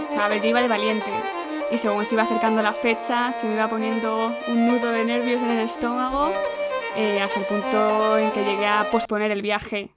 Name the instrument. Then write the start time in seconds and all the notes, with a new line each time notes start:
violin
0.07 D4
0.20 D#5
0.31 A#4
0.42 D5
0.57 C5
0.68 A#4
0.78 C5
0.90 A#4
1.01 G4
1.11 A4
1.23 G4
1.34 F4
1.46 D#4
1.60 D5
1.74 A#4
1.86 C5
1.98 A#4
2.11 C5
2.19 F4
2.34 F5
2.47 A4
2.60 D#5
2.73 D5
2.88 A4
2.98 A#3
3.79 C4
3.92 A#4
4.04 D5
4.18 A#4
4.31 D5
4.43 D#5
4.56 F5
4.69 A#4
4.83 D#5
4.95 C5
5.09 D5
5.23 A#4
5.36 A4
5.49 G4
5.62 F4
5.78 D#4
5.92 D4
6.06 C4
6.20 G3
6.35 D#5
6.46 A#4
6.57 D5
6.72 C5
6.82 A#4
6.92 G3
7.04 A#4
7.16 D5
7.28 A#4
7.41 D5
7.50 D#5
7.64 C4
7.76 F5
7.89 A4
8.01 D#5
8.11 D5
8.23 A4
8.33 C4
8.46 A4
8.59 D#5
8.69 A4
8.82 D#5
8.93 F5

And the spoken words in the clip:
O sea, a ver, yo iba de valiente y según se iba acercando la fecha se me iba poniendo un nudo de nervios en el estómago eh, hasta el punto en que llegué a posponer el viaje.